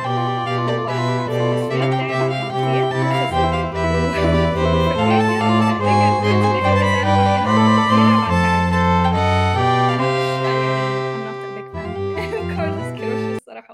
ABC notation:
X:1
M:4/4
L:1/16
Q:1/4=145
K:C
V:1 name="Violin"
g4 f2 d2 e4 d4 | e f g2 e2 f2 g4 a2 f2 | g2 f2 e4 d4 c4 | f g a2 f2 a2 _a4 c'2 a2 |
g a b2 g4 b4 c'4 | a4 a3 g ^f4 g3 =f | f4 e8 z4 | e f g2 e2 f2 g2 b2 a4 |]
V:2 name="Viola"
d8 B4 A4 | G8 G4 E4 | c4 B12 | A4 d4 c4 c4- |
c4 B4 d8 | c4 c4 ^d4 =d4 | c12- c2 z2 | E F G2 E2 F2 G2 B2 A4 |]
V:3 name="Violin"
G F G F G F G F G F G F G F G F | G E G E G E G E G E G E G E G E | G E G E G E G E G E G E G E G E | A F A F A F A F _A _G A G A G A G |
d B d B d B d B c A c A c A c A | A4 A4 A4 G4 | G4 G8- G2 z2 | G8 E4 G4 |]
V:4 name="Cello" clef=bass
B,,4 B,,4 B,,4 B,,4 | C,4 C,4 C,4 C,4 | E,,4 E,,4 E,,4 E,,4 | A,,4 A,,4 _A,,4 A,,4 |
G,,4 G,,4 A,,4 A,,4 | F,,8 ^F,,4 B,,4 | C,12- C,2 z2 | E,, F,, G,,2 E,,2 F,,2 G,,2 B,,2 A,,4 |]